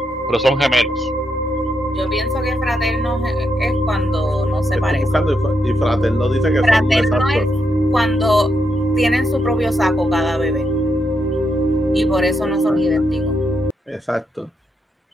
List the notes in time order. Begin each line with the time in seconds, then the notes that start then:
Already playing: C2 G2 D#4 G4 C5
12.15 C2 G2